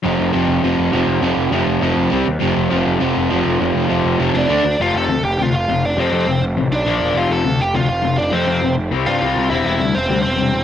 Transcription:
X:1
M:4/4
L:1/8
Q:1/4=203
K:Flyd
V:1 name="Lead electric guitar"
z8 | z8 | z8 | z4 z [Dd]3 |
[Ff] [Aa]2 [Gg] [Ff] [Ff]2 [Dd] | [Cc]3 z2 [Dd]3 | [Ff] [Aa]2 [Gg] [Ff] [Ff]2 [Dd] | [Cc]3 z2 [Ff]3 |
[Ee] [Ee]2 [Cc]2 [Cc]3 |]
V:2 name="Distorted electric guitar" clef=bass
[F,,C,F,]2 [F,,C,F,]2 [F,,C,F,]2 [F,,C,F,]2 | [F,,C,F,]2 [F,,C,F,]2 [F,,C,F,]2 [C,G,C] z | [F,,C,F,]2 [F,,C,F,]2 [F,,C,F,]2 [F,,C,F,]2 | [F,,C,F,]2 [F,,C,F,]2 [F,,C,F,]2 [D,A,D] z |
[F,,C,F,]2 [F,,C,] z [F,,C,] z [F,,C,] z | [F,,C,F,]2 [F,,C,] z [F,,C,] z [_B,,F,_B,]2 | [F,,C,F,]2 [F,,C,] z [F,,C,] z [F,,C,] z | [F,,C,F,]2 [F,,C,] z [C,G,C]2 [C,G,C]2 |
[C,G,C]2 [C,G,] z [C,G,] z [C,G,] z |]
V:3 name="Overdriven electric guitar" clef=bass
[F,,C,F,]2 [F,,C,F,]2 [F,,C,F,]2 [F,,C,F,]2 | [F,,C,F,]2 [F,,C,F,]2 [F,,C,F,]2 [C,G,C] z | [F,,C,F,]2 [F,,C,F,]2 [F,,C,F,]2 [F,,C,F,]2 | [F,,C,F,]2 [F,,C,F,]2 [F,,C,F,]2 [D,A,D] z |
z8 | z8 | z8 | z8 |
z8 |]
V:4 name="Picked electric bass" clef=bass
F,,, F,,, F,,, F,,, F,,, F,,, F,,, F,,, | F,,, F,,, F,,, F,,, F,,, F,,, C,, _E,, | F,,, F,,, F,,, F,,, F,,, F,,, F,,, F,,, | F,,, F,,, F,,, F,,, F,,, F,,, D,, D,, |
F,,, F,,, D,, F,,, D,, F,,, F,,,2 | F,, F,, F,,, F,,, A,,, B,,, _B,,, E,,, | F,,, F,,, D,, F,,, D,, F,,, F,,,2 | F,, F,, F,,, F,,, C,, G,, C,, C,, |
E,,, E,,, D,, E,,, D,, E,,, E,,,2 |]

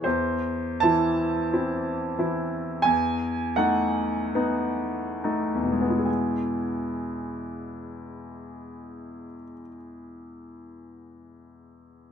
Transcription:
X:1
M:4/4
L:1/8
Q:1/4=40
K:E
V:1 name="Grand piano"
=c a3 g f3 | [E,,B,,G,B,EGg]8 |]
V:2 name="Grand piano"
E,, [E,E] [=CE] [E,E] E,, [A,D] [B,D] [A,D] | z8 |]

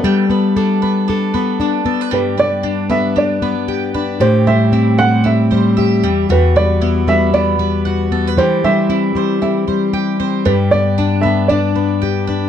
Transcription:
X:1
M:4/4
L:1/16
Q:"Swing 16ths" 1/4=115
K:G
V:1 name="Upright piano"
z16 | B2 d4 e2 d6 z2 | c2 e4 f2 e6 z2 | B2 d4 e2 d6 z2 |
c2 e6 e6 z2 | B2 d4 e2 d6 z2 |]
V:2 name="Mandolin"
[A,g]2 B2 D2 B2 D2 B2 D2 A B | G,2 B2 D2 B2 D2 B2 g2 B2 | G,2 c2 E2 c2 E2 c2 e2 G,2 | G,2 B2 E2 B2 E2 B2 f2 A B |
G,2 c2 E2 c2 E2 c2 g2 c2 | G,2 B2 D2 B2 D2 B2 g2 B2 |]
V:3 name="Steel-string acoustic guitar"
G,2 B,2 A2 B,2 A2 B,2 D2 B,2 | [G,,G]2 B,2 D2 B,2 D2 B,2 G2 D2 | [A,,G]2 G,2 C2 G,2 C2 G,2 G2 E,,2 | [E,,F]2 G,2 B,2 G,2 B,2 G,2 F2 B,2 |
[E,G]2 G,2 C2 G,2 C2 G,2 G2 C2 | [G,,G]2 B,2 D2 B,2 D2 B,2 G2 D2 |]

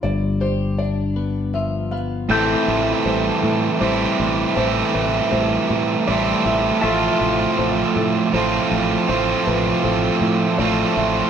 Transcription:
X:1
M:3/4
L:1/8
Q:1/4=80
K:Am
V:1 name="Felt piano"
d c d2 e f | A2 c A c2 | c B c2 d e | A2 c A c2 |
c B c2 d e |]
V:2 name="Pedal steel guitar"
[G,DFAd]6 | [CEAg]6- | [CEAg]6 | [Fea]6- |
[Fea]6 |]
V:3 name="Distorted electric guitar"
z6 | [A,,E,A,CE]4 [A,,E,A,CE]2 | [A,,E,A,CE]4 [A,,E,A,CE]2 | [A,,F,A,CF]4 [A,,F,A,CF]2 |
[A,,F,A,CF]4 [A,,F,A,CF]2 |]
V:4 name="Clean electric guitar" clef=bass
[G,,F,D] G D B, F, B, | A,, E, G, E G, E, | A,, E, G, E G, E, | A,, F, A,2 A, F, |
A,, F, A,2 A, F, |]
V:5 name="Fingered electric bass" clef=bass
G,,,6 | A,,, A,,, A,,, A,, A,,, A,,, | A,,, A,,, A,,, A,, A,,, A,,, | A,,, A,,, A,,, A,, A,,, A,,, |
A,,, A,,, A,,, A,, A,,, A,,, |]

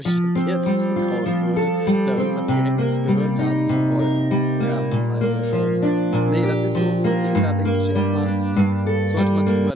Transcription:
X:1
M:4/4
L:1/8
Q:1/4=99
K:Fmix
V:1 name="Steel-string acoustic guitar" clef=bass
F, C G, F F, A G, C | C, B, G, E C, B G, B, | B,, B, F, D B,, G F, B, | G,, B, G, D G,, A G, B, |]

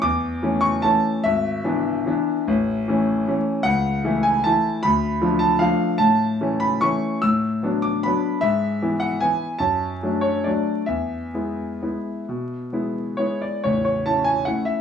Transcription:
X:1
M:3/4
L:1/8
Q:1/4=148
K:A
V:1 name="Grand piano"
d'3 c' a2 | e6- | e4- e z | f3 g a2 |
b3 a =f2 | a3 b c'2 | e'3 d' b2 | e3 f g2 |
a3 c d2 | e6- | e4 c d | c c a g f e |]
V:2 name="Grand piano"
E,,2 [E,A,C]2 [E,A,C]2 | G,,,2 [E,B,D]2 [E,B,D]2 | A,,,2 [E,A,C]2 [E,A,C]2 | C,,2 [E,A,E]2 [E,A,E]2 |
D,,2 [=F,A,D]2 [F,A,D]2 | A,,2 [E,A,C]2 [E,A,C]2 | A,,2 [F,B,D]2 [F,B,D]2 | G,,2 [E,B,E]2 [E,B,E]2 |
F,,2 [F,A,D]2 [F,A,D]2 | E,,2 [G,B,E]2 [G,B,E]2 | B,,2 [G,B,E]2 [G,B,E]2 | [A,,,,A,,,]2 [CE]2 [A,CE]2 |]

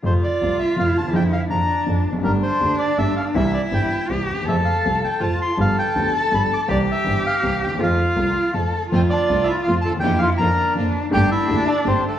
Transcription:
X:1
M:3/4
L:1/16
Q:1/4=163
K:F
V:1 name="Bandoneon"
c2 d4 e2 f2 a2 | g2 f2 b4 z4 | B2 c4 d2 e2 f2 | e2 d2 g4 z4 |
e2 f4 g2 a2 c'2 | f2 g4 a2 =b2 d'2 | d2 e4 f4 g2 | f8 z4 |
[Cc]2 [Dd]4 [Ee]2 [Ff]2 [Aa]2 | [Gg]2 [Ff]2 [Bb]4 z4 | [Gg]2 [Ee]4 [Dd]2 [Cc]2 [A,A]2 |]
V:2 name="Cello"
F12 | E4 D8 | D12 | E8 G4 |
A8 F4 | A12 | G12 | F8 A4 |
F12 | E4 D8 | D12 |]
V:3 name="String section"
z12 | z12 | z12 | z12 |
z12 | z12 | z12 | z12 |
[A,CF]2 z2 [A,CF]2 z2 [A,CF]2 z2 | [B,DF]2 z2 [B,DF]2 z2 [B,DF]2 z2 | [A,B,G]2 z2 [A,B,G]2 z2 [A,B,G]2 z2 |]
V:4 name="Upright piano" clef=bass
[F,,C,F,A,F]2 z2 [C,,C,F,A,F]2 z2 [F,,C,F,A,F]2 z/2 D,,/2 _E,,/2 =E,,/2 | [F,,D,F,B,F]2 z2 [F,,D,F,B,F]2 z2 [F,,D,F,B,F]2 z/2 E,,/2 F,,/2 _G,,/2 | [G,,,G,,D,A,B,G]2 z2 [D,,D,A,B,G]2 z2 [G,,,G,,D,A,B,G]2 z2 | [C,,C,E,B,CG]2 z2 [G,,,G,,E,B,CG]2 z2 [C,,C,E,B,CG]2 z/2 D,,/2 _E,,/2 =E,,/2 |
[F,,F,A,CA]2 z2 [C,,C,F,A,CA]2 z2 [F,,F,A,CA]2 z2 | [G,,,G,,F,=B,DG]2 z2 [D,,D,F,B,DG]2 z2 [G,,,G,,F,B,DG]2 z2 | [C,,C,E,B,CG]2 z2 [G,,,G,,E,B,CG]2 z2 [C,,C,E,B,CG]2 z/2 D,,/2 _E,,/2 =E,,/2 | [F,,F,A,CA]2 z2 [C,,C,F,A,CA]2 z2 [F,,F,A,CA]2 z2 |
[F,,F,A,CA]2 z2 [C,,C,F,A,CA]2 z2 [F,,F,A,CA]2 z/2 D,,/2 _E,,/2 =E,,/2 | [F,,D,F,B,F]2 z2 [F,,D,F,B,F]2 z2 [F,,D,F,B,F]2 z2 | [G,,,G,,D,A,B,G]2 z2 [D,,D,A,B,G]2 z2 [G,,,G,,D,A,B,G]2 z2 |]
V:5 name="Double bass" clef=bass
F,,2 z2 C,,2 z2 F,,2 _E,,2 | F,,2 z2 F,,2 z2 F,,2 F,,,2 | G,,,2 z2 D,,2 z2 G,,,2 z2 | C,,2 z2 G,,,2 z2 C,,2 _E,,2 |
F,,2 z2 C,,2 z2 F,,2 z2 | G,,,2 z2 D,,2 z2 G,,,2 z2 | C,,2 z2 G,,,2 z2 C,,2 _E,,2 | F,,2 z2 C,,2 z2 F,,2 z2 |
F,,2 z2 C,,2 z2 F,,2 _E,,2 | F,,2 z2 F,,2 z2 F,,2 z2 | G,,,2 z2 D,,2 z2 G,,,2 z2 |]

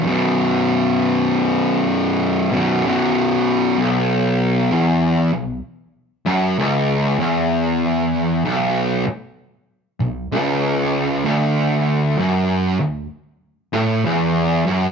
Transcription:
X:1
M:4/4
L:1/8
Q:"Swing" 1/4=64
K:Bm
V:1 name="Distorted electric guitar" clef=bass
[B,,,F,,B,,]4- [B,,,F,,B,,] [B,,,F,,B,,] [B,,,F,,B,,]2 | B,,,2 E,, B,,, z F,, C,, E,,- | E,,2 B,,, z2 B,,, C,,2 | D,,2 F,, D,, z A,, E,, F,, |]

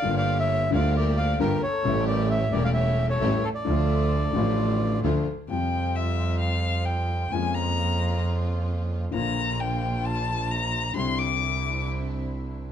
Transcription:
X:1
M:4/4
L:1/16
Q:1/4=132
K:Dm
V:1 name="Bandoneon"
f f2 e3 f2 d2 f2 B2 ^c2- | ^c2 d2 e2 d f e3 c3 A d- | d12 z4 | [K:Bblyd] z16 |
z16 | z16 | z16 |]
V:2 name="Violin"
d d2 ^c3 d2 B2 d2 G2 A2- | A2 B2 ^c2 B d c3 A3 F A- | A12 z4 | [K:Bblyd] g4 e4 f4 g4 |
_a2 b6 z8 | b4 g4 a4 b4 | c'2 d'6 z8 |]
V:3 name="String section"
[B,FG]6 [B,FG]6 [B,FG]2 z2 | [A,^CG]6 [A,CG]6 [A,CG]2 z2 | [A,DF]6 [A,DF]6 [A,DF]2 z2 | [K:Bblyd] [G,CF]16 |
[B,_DF]16 | [B,DF]16 | [CDE]16 |]
V:4 name="Grand piano" clef=bass
[G,,,G,,D,G,B,F]6 [D,,D,G,B,F]6 [G,,,G,,D,G,B,F]2 z2 | [A,,,A,,^C,G,A,E]6 [E,,,E,,C,G,A,E]6 [A,,,A,,C,G,A,E]2 z2 | [D,,D,F,A,F]6 [A,,,A,,D,F,A,F]6 [D,,D,F,A,F]2 z2 | [K:Bblyd] [F,,C,F,G,F]16 |
[F,,_D,F,_A,B,F]16 | [B,,,B,,D,F,B,F]16 | [C,,C,D,G,CE]16 |]
V:5 name="Double bass" clef=bass
G,,,6 D,,6 G,,,2 z2 | A,,,6 E,,,6 A,,,2 z2 | D,,6 A,,,6 D,,2 z2 | [K:Bblyd] F,,16 |
F,,16 | B,,,16 | C,,16 |]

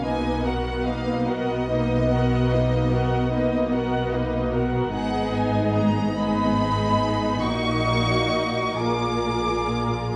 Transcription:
X:1
M:12/8
L:1/8
Q:3/8=48
K:Cblyd
V:1 name="Violin section"
a ^f =f ^d8 z | g a b c'3 d'3 =d'3 |]
V:2 name="Violin section"
[=B^d] [^A^f] [Bd] [Af] [Bd] [Af] [Bd] [Af] [Bd] [Af] [Bd] [Af] | [Ae]3 [Ae]3 [Ge]3 [AB]3 |]
V:3 name="Viola section"
[^A,^D] [=B,^F] [A,D] [B,F] [A,D] [B,F] [A,D] [B,F] [A,D] [B,F] [A,D] [B,F] | [CE]3 [CE]3 [B,E]3 [B,F]3 |]
V:4 name="Cello section" clef=bass
=B,,12 | A,,6 B,,3 B,,3 |]
V:5 name="Double bass section" clef=bass
=B,,,12 | A,,,6 B,,,3 B,,,3 |]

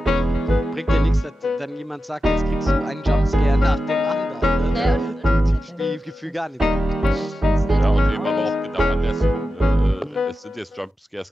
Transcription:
X:1
M:4/4
L:1/16
Q:"Swing 16ths" 1/4=110
K:Elyd
V:1 name="Tenor saxophone"
C z2 B, z2 C z3 B, z4 z | D z2 C z2 D z3 C z D3 z | C z2 B, z2 C z3 B, z4 z | D z2 C z2 D z3 C z D3 z |
C z2 B, z2 C z3 B, z4 z |]
V:2 name="Grand piano"
[E,G,B,G]3 [E,G,B,G] z2 [E,G,B,G]2 z8 | [D,=G,A,=G]3 [D,G,A,G] z2 [D,G,A,G]2 [D,^G,B,^G]6- [D,G,B,G] z | [E,G,B,G]3 [E,G,B,G] z2 [E,G,B,G]2 z8 | [D,=G,A,=G]3 [D,G,A,G] z2 [D,G,A,G]2 [D,^G,B,^G]6- [D,G,B,G] z |
[E,G,B,G]3 [E,G,B,G] z2 [E,G,B,G]2 z8 |]
V:3 name="Sub bass" clef=bass
E,,,3 G,,, z2 G,,,3 z6 z | D,,,3 =G,,, z2 G,,,2 ^G,,,4 z4 | E,,,3 G,,, z2 G,,,3 z6 z | D,,,3 =G,,, z2 G,,,2 ^G,,,4 z4 |
E,,,3 G,,, z2 G,,,3 z6 z |]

